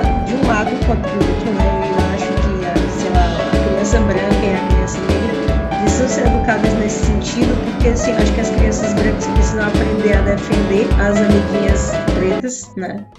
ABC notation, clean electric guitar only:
X:1
M:4/4
L:1/8
Q:"Swing" 1/4=155
K:A
V:1 name="Clean electric guitar" clef=bass
[E,,B,,] [E,,B,,] [E,,B,,] [E,,B,,] [E,,B,,] [E,,B,,] [E,,C,] [E,,C,] | [A,,E,] [A,,E,] [A,,E,] [A,,E,] [A,,E,] [A,,E,] [A,,F,] [A,,F,] | [A,,E,] [A,,E,] [A,,E,] [A,,E,] [A,,E,] [A,,E,] [A,,F,] [A,,F,] | [A,,E,] [A,,E,] [A,,E,] [A,,E,] [A,,E,] [A,,E,] [A,,F,] [A,,F,] |
[E,,B,,] [E,,B,,] [E,,B,,] [E,,B,,] [E,,B,,] [E,,B,,] [E,,C,] [E,,C,] | [E,,B,,] [E,,B,,] [E,,B,,] [E,,B,,] [E,,B,,] [E,,B,,] [E,,C,] [E,,C,] | [A,,E,] [A,,E,] [A,,E,] [A,,E,] [A,,E,] [A,,E,] [A,,F,] [A,,F,] | [A,,E,] [A,,E,] [A,,E,] [A,,E,] [A,,E,] [A,,E,] [A,,F,] [A,,F,] |]